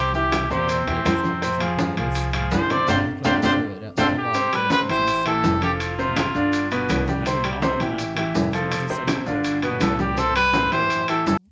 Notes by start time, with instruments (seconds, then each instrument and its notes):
Already playing: upright bass C2, trumpet G4
0.14 grand piano E3 E4 G4, trumpet G4, high conga, maracas
0.32 high conga, high timbale, low timbale, maracas
0.50 upright bass E2, grand piano C3 C4 C5, trumpet G4, high conga, maracas
0.69 trumpet C4, high conga, high timbale, maracas
0.87 upright bass E2, grand piano E3 E4 G4, high conga, high timbale, maracas
1.05 upright bass F2, grand piano C3 C4 C5, high conga, high timbale, low timbale, maracas
1.24 high conga, maracas
1.42 grand piano C3 C4 C5, high conga, high timbale, maracas
1.60 grand piano F3 F4 G#4, high conga, high timbale, maracas
1.79 high conga, low timbale, maracas
1.97 upright bass C2, grand piano F3 F4 G#4, high conga, high timbale, maracas
2.15 high conga, high timbale, maracas
2.33 grand piano F3 F4 G#4, high conga, high timbale, maracas
2.51 upright bass G1, trumpet C5, high conga, low timbale, maracas
2.70 grand piano C3 C4 C5, trumpet D5, high timbale, maracas
2.88 upright bass G1, grand piano D4 F4 G4, trumpet C5, low conga, high timbale, maracas
3.24 upright bass G1, grand piano D4 F4 G4, trumpet C5, low conga, high timbale, maracas
3.42 upright bass G1, grand piano D4 F4 G4, trumpet C5, low conga, high timbale, maracas
3.97 upright bass G1, grand piano D4 F4 G4, trumpet A4 C5, low conga, high timbale, maracas
4.18 trumpet G4
4.34 grand piano C3 C4 C5, high conga, high timbale, maracas
4.52 grand piano G3 G4, trumpet B4, high conga, high timbale, maracas
4.70 grand piano C3 C4 C5, trumpet B4, high conga, low timbale, maracas
4.89 upright bass A1, grand piano E3 E4 G4, trumpet C5, high conga, high timbale, maracas
5.07 high conga, high timbale, maracas
5.25 grand piano E3 E4 G4, trumpet A4, high conga, high timbale, maracas
5.44 upright bass F1, high conga, low timbale, maracas
5.62 grand piano F3 F4 A4, trumpet G4, high conga, high timbale, maracas
5.80 trumpet F4, high conga, high timbale, maracas
5.98 grand piano C3 C4 C5, high conga, maracas
6.16 high conga, high timbale, low timbale, maracas
6.35 upright bass G1, grand piano D3 D4 F4, high conga, maracas
6.53 high conga, high timbale, maracas
6.71 grand piano B2 B3 B4, high conga, high timbale, maracas
6.89 upright bass C2, high conga, high timbale, low timbale, maracas
7.07 grand piano G3 G4, high conga, maracas
7.26 grand piano C3 C4 C5, high timbale, maracas
7.44 grand piano G3 G4, high conga, high timbale, maracas
7.62 grand piano C3 C4 C5, high conga, low timbale, maracas
7.80 upright bass A1, grand piano E3 E4 G4, high conga, high timbale, maracas
7.98 high conga, high timbale, maracas
8.17 grand piano E3 E4 G4, high conga, high timbale, maracas
8.35 upright bass F1, high conga, low timbale, maracas
8.53 grand piano F3 F4 A4, high timbale, maracas
8.72 high conga, high timbale, maracas
8.90 grand piano C3 C4 C5, high conga, maracas
9.08 high conga, high timbale, low timbale, maracas
9.26 upright bass G1, grand piano D3 D4 F4, high conga, maracas
9.44 high conga, high timbale, maracas
9.62 grand piano B2 B3 B4, high conga, high timbale, maracas
9.80 upright bass C2, trumpet A4, high conga, high timbale, low timbale, maracas
9.99 grand piano G3 G4, trumpet G4, high conga, maracas
10.17 grand piano C3 C4 C5, trumpet A4, high conga, high timbale, maracas
10.35 grand piano G3 G4, trumpet B4, high conga, high timbale, maracas
10.53 grand piano C3 C4 C5, high conga, low timbale, maracas
10.72 upright bass A1, grand piano E3 E4 G4, trumpet C5, high conga, high timbale, maracas
10.90 high conga, high timbale, maracas
11.08 grand piano E3 E4 G4, trumpet A4, high conga, high timbale, maracas
11.26 upright bass F1, trumpet A4, high conga, low timbale, maracas